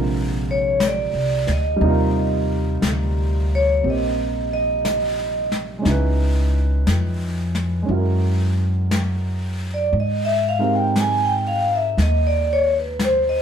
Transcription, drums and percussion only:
0.80 brush sweep, snare, hi-hat pedal
1.47 snare
1.80 brush sweep
2.82 brush sweep, snare, hi-hat pedal
3.83 brush sweep
4.85 brush sweep, snare, hi-hat pedal
5.52 snare
5.85 brush sweep, snare
6.87 brush sweep, snare, hi-hat pedal
7.55 snare
7.89 brush sweep
8.91 brush sweep, snare, hi-hat pedal
9.93 brush sweep
10.96 brush sweep, snare, hi-hat pedal
11.98 brush sweep, snare
12.99 brush sweep, snare, hi-hat pedal

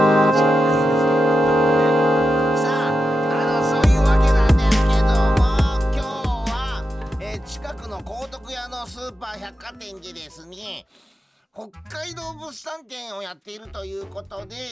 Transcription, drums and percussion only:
3.84 kick, closed hi-hat
4.06 closed hi-hat
4.27 closed hi-hat
4.49 kick, closed hi-hat
4.71 snare, closed hi-hat
4.93 closed hi-hat
5.15 closed hi-hat
5.37 kick, closed hi-hat
5.59 kick, closed hi-hat
5.81 closed hi-hat
6.02 closed hi-hat
6.24 kick, closed hi-hat
6.46 snare, closed hi-hat
6.68 closed hi-hat
6.90 closed hi-hat
7.02 cross-stick
7.12 kick, closed hi-hat
7.34 kick, closed hi-hat
7.56 closed hi-hat
7.78 closed hi-hat
8.00 kick, closed hi-hat
8.22 snare, closed hi-hat
8.43 closed hi-hat
8.65 closed hi-hat
8.87 kick, closed hi-hat
9.09 kick, closed hi-hat
9.31 closed hi-hat
9.53 closed hi-hat
9.75 kick, open hi-hat
9.96 snare, closed hi-hat
10.18 kick, closed hi-hat
10.40 closed hi-hat
10.52 cross-stick
10.62 kick, cross-stick, closed hi-hat

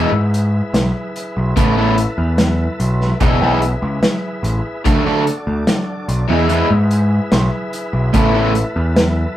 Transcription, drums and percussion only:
0.34 closed hi-hat
0.74 snare, closed hi-hat
1.16 closed hi-hat
1.57 kick, closed hi-hat
1.98 closed hi-hat
2.38 snare, closed hi-hat
2.80 closed hi-hat
3.01 snare
3.20 kick, closed hi-hat
3.62 closed hi-hat
4.03 snare, closed hi-hat
4.44 closed hi-hat
4.85 kick, closed hi-hat
5.27 closed hi-hat
5.67 snare, closed hi-hat
6.09 closed hi-hat
6.49 closed hi-hat
6.91 closed hi-hat
7.32 snare, closed hi-hat
7.73 closed hi-hat
8.14 kick, closed hi-hat
8.55 closed hi-hat
8.96 snare, closed hi-hat

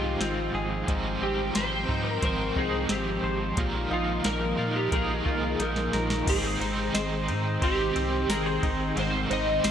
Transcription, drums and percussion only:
0.21 snare, closed hi-hat
0.88 kick, closed hi-hat
1.55 snare, closed hi-hat
1.89 kick
2.22 kick, closed hi-hat
2.56 kick
2.89 snare, closed hi-hat
3.57 kick, closed hi-hat
4.24 snare, closed hi-hat
4.92 kick, closed hi-hat
5.26 kick
5.60 snare, closed hi-hat
5.76 snare
5.93 snare
6.10 snare
6.27 kick, crash, ride
6.61 ride
6.95 snare, ride, tambourine
7.28 ride
7.62 kick, ride
7.96 ride
8.30 snare, ride, tambourine
8.63 kick, ride
8.97 ride
9.31 ride
9.64 snare, ride, tambourine

